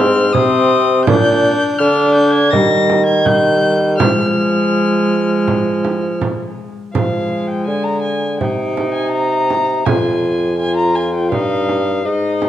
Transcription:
Already playing: bassoon G#2, viola C4, violin F6
0.33 bassoon C3, viola C4, violin D#6, frame drum
1.05 bassoon A#2, viola D4, violin G6, frame drum
1.79 bassoon D3, viola D4, violin F6
2.15 violin G6
2.33 violin G#6
2.51 bassoon D#3, viola G3, violin A#6, frame drum
2.90 frame drum
3.06 violin G#6
3.25 viola G3, violin G6, frame drum
3.98 bassoon F3, viola G#3, violin F6, frame drum
5.48 frame drum
5.85 frame drum
6.21 frame drum
6.94 bassoon F3, viola G#3, violin F5, frame drum
7.48 violin G5
7.67 bassoon D3, violin G#5
7.84 violin A#5
8.02 violin G#5
8.40 bassoon C3, viola D#4, violin G5, frame drum
8.77 frame drum
8.94 violin G#5
9.12 violin A#5
9.50 frame drum
9.85 bassoon F2, viola F4, violin G#5, frame drum
10.58 viola F4, violin G#5
10.77 violin A#5
10.95 violin G#5
11.14 violin G5
11.32 bassoon G2, viola D#4, violin F5, frame drum
11.69 frame drum
12.05 bassoon G#2, viola D#4, violin D#5
12.42 frame drum

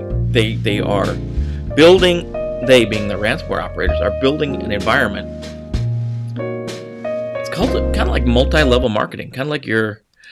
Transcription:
Already playing: grand piano A#3 C4 D#4 F4 G4 A#4 C5 D5 D#5
0.10 upright bass A#1, brush sweep
0.68 grand piano C3 G#3
0.75 grand piano D3 F4
1.04 brush sweep, snare, hi-hat pedal
1.37 upright bass D2
1.66 upright bass A1, grand piano D5
1.97 upright bass F1, grand piano A#3 F4, brush sweep, snare
2.34 grand piano D#5
2.63 grand piano D5
2.92 grand piano C#5, brush sweep, snare, hi-hat pedal
3.86 upright bass D#2, grand piano D#5, brush sweep
4.46 grand piano F#3 G#3 C#4
4.52 grand piano F4
4.80 brush sweep, snare, hi-hat pedal
5.42 snare
5.73 upright bass A#2, brush sweep, snare
6.36 grand piano A#3 D#4 F#4 C#5
6.67 brush sweep, snare, hi-hat pedal
7.04 grand piano D#5
7.35 grand piano C#5
7.60 upright bass C2, grand piano F3 A#3 C4, brush sweep, snare
7.65 grand piano D#4 C5
8.56 brush sweep, snare, hi-hat pedal
8.62 grand piano D#5

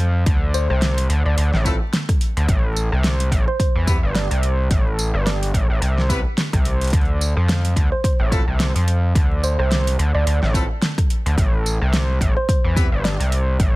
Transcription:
Already playing: analog synth bass F2
0.26 analog synth bass D2, kick, closed hi-hat
0.54 synth pluck C5, tambourine
0.70 analog synth bass C2, synth pluck C5, cross-stick
0.82 snare, closed hi-hat
0.98 closed hi-hat
1.10 analog synth bass D2, closed hi-hat
1.26 analog synth bass D2, synth pluck D5
1.38 analog synth bass D2, closed hi-hat
1.53 analog synth bass A1, snare
1.65 horn section A3 C4 E4 F4 A4, kick, closed hi-hat, tambourine
1.93 cross-stick, snare, closed hi-hat
2.09 kick, cross-stick, closed hi-hat
2.21 closed hi-hat
2.37 analog synth bass D2, closed hi-hat
2.48 analog synth bass A1, kick, closed hi-hat
2.77 tambourine
2.92 analog synth bass C2, cross-stick
3.04 snare, closed hi-hat
3.20 closed hi-hat
3.32 analog synth bass A1, kick, closed hi-hat
3.48 synth pluck C5
3.60 synth pluck C5, kick, closed hi-hat
3.76 analog synth bass E2
3.87 horn section B3 C4 E4 G4 B4, kick, closed hi-hat, tambourine
4.03 analog synth bass G1
4.15 synth pluck D5, snare, closed hi-hat
4.31 analog synth bass C2, closed hi-hat
4.43 closed hi-hat
4.71 analog synth bass A1, kick, closed hi-hat
4.99 tambourine
5.14 analog synth bass G1, cross-stick
5.26 synth pluck D5, snare, closed hi-hat
5.43 closed hi-hat
5.54 analog synth bass A1, kick, closed hi-hat
5.70 analog synth bass A1
5.82 analog synth bass C2, closed hi-hat
5.98 snare
6.10 horn section B3 C4 E4 G4 B4, kick, closed hi-hat, tambourine
6.38 cross-stick, snare, closed hi-hat
6.53 analog synth bass C2, kick, cross-stick, closed hi-hat
6.65 closed hi-hat
6.81 closed hi-hat
6.84 closed hi-hat
6.87 closed hi-hat
6.90 analog synth bass D2, kick, closed hi-hat
6.93 closed hi-hat
7.05 closed hi-hat
7.21 tambourine
7.37 analog synth bass F2, cross-stick
7.49 snare, closed hi-hat
7.65 closed hi-hat
7.76 analog synth bass D2, kick, closed hi-hat
7.92 synth pluck C5
8.04 synth pluck C5, kick, closed hi-hat
8.20 analog synth bass A1
8.32 horn section A3 C4 E4 F4 A4, kick, closed hi-hat, tambourine
8.48 analog synth bass C2
8.60 snare, closed hi-hat
8.75 analog synth bass F2, closed hi-hat
8.88 closed hi-hat
9.15 analog synth bass D2, kick, closed hi-hat
9.44 synth pluck C5, tambourine
9.59 analog synth bass C2, synth pluck C5, cross-stick
9.72 snare, closed hi-hat
9.87 closed hi-hat
9.99 analog synth bass D2, closed hi-hat
10.15 analog synth bass D2, synth pluck D5
10.27 analog synth bass D2, closed hi-hat
10.43 analog synth bass A1, snare
10.54 horn section A3 C4 E4 F4 A4, kick, closed hi-hat, tambourine
10.82 cross-stick, snare, closed hi-hat
10.98 kick, cross-stick, closed hi-hat
11.10 closed hi-hat
11.26 analog synth bass D2, closed hi-hat
11.38 analog synth bass A1, kick, closed hi-hat
11.66 tambourine
11.82 analog synth bass C2, cross-stick
11.94 snare, closed hi-hat
12.21 analog synth bass A1, kick, closed hi-hat
12.37 synth pluck C5
12.49 synth pluck C5, kick, closed hi-hat
12.64 analog synth bass E2
12.76 horn section B3 C4 E4 G4 B4, kick, closed hi-hat, tambourine
12.92 analog synth bass G1
13.04 synth pluck D5, snare, closed hi-hat
13.20 analog synth bass C2, closed hi-hat
13.32 closed hi-hat
13.60 analog synth bass A1, kick, closed hi-hat

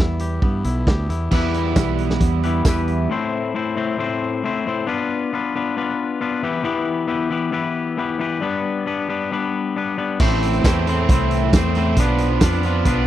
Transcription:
Already playing: fingered electric bass E2, clean electric guitar E3 B3 G4, overdriven electric guitar G3 B3 E4
0.00 clean electric guitar E4
0.19 clean electric guitar G4, closed hi-hat
0.42 fingered electric bass G2, clean electric guitar B3, kick
0.64 fingered electric bass B1, clean electric guitar E4, closed hi-hat
0.87 fingered electric bass D2, clean electric guitar G4, kick, snare
1.09 fingered electric bass E2, clean electric guitar E4, snare, closed hi-hat
1.31 fingered electric bass E2, clean electric guitar E3 B3 E4 G4 B4, overdriven electric guitar G3, kick, crash
1.54 closed hi-hat
1.76 fingered electric bass B1, kick, snare, closed hi-hat, tambourine
1.98 closed hi-hat
2.10 snare
2.21 fingered electric bass E2, kick, closed hi-hat
2.43 clean electric guitar E3 B3 E4 G4 B4, closed hi-hat
2.65 fingered electric bass E2, clean electric guitar E3 B3 E4 G4, kick, snare, closed hi-hat, tambourine
2.70 clean electric guitar B4
2.77 closed hi-hat
2.88 closed hi-hat
3.10 clean electric guitar A2 A3 C4 E4 C5
3.54 clean electric guitar A2 A3 C4 E4 C5
3.76 clean electric guitar A2 A3 C4 E4 C5
3.98 clean electric guitar A2 A3 C4 E4 C5
4.44 clean electric guitar A2 A3 C4 E4 C5
4.66 clean electric guitar A2 A3 C4 E4 C5
4.87 clean electric guitar B3 D4 F4 B4
5.33 clean electric guitar B3 D4 F4 B4
5.56 clean electric guitar B3 D4 F4 B4
5.77 clean electric guitar B3 D4 F4 B4
6.21 clean electric guitar B3 D4 F4 B4
6.43 clean electric guitar E3 B3 E4 G4 B4
6.63 clean electric guitar E3 B3 E4 G4 B4
7.07 clean electric guitar E3 B3 E4 G4 B4
7.30 clean electric guitar E3 B3 E4 G4 B4
7.52 clean electric guitar E3 B3 E4 G4 B4
7.97 clean electric guitar E3 B3 E4 G4 B4
8.19 clean electric guitar E3 B3 E4 G4 B4
8.41 clean electric guitar G3 B3 D4 B4
8.86 clean electric guitar G3 B3 D4 B4
9.08 clean electric guitar G3 B3 D4 B4
9.31 clean electric guitar G3 B3 D4 B4
9.76 clean electric guitar G3 B3 D4 B4
9.98 clean electric guitar G3 B3 D4 B4
10.20 fingered electric bass A1, clean electric guitar A2 A3 C4 E4 C5, overdriven electric guitar E3, kick, crash
10.42 closed hi-hat
10.53 closed hi-hat
10.64 fingered electric bass E2, clean electric guitar A2 A3 C4 E4 C5, overdriven electric guitar E3, kick, snare, closed hi-hat, tambourine
10.86 clean electric guitar A2 A3 C4 E4 C5, overdriven electric guitar E3, closed hi-hat
11.08 fingered electric bass C2, clean electric guitar A2 A3 C4 E4 C5, overdriven electric guitar E3, kick, closed hi-hat
11.31 closed hi-hat
11.53 fingered electric bass E2, clean electric guitar A2 A3 C4 E4 C5, overdriven electric guitar E3, kick, snare, closed hi-hat, tambourine
11.75 clean electric guitar A2 A3 C4 E4 C5, overdriven electric guitar E3, snare, closed hi-hat
11.96 fingered electric bass B1, overdriven electric guitar F3, clean electric guitar B3 D4 F4, kick, closed hi-hat
12.01 clean electric guitar B4
12.18 closed hi-hat
12.40 fingered electric bass F2, overdriven electric guitar F3, clean electric guitar B3 D4 F4 B4, kick, snare, closed hi-hat, tambourine
12.52 closed hi-hat
12.63 overdriven electric guitar F3, clean electric guitar B3 D4 F4 B4, closed hi-hat
12.85 fingered electric bass B1, overdriven electric guitar F3, clean electric guitar B3 D4 F4 B4, kick, closed hi-hat

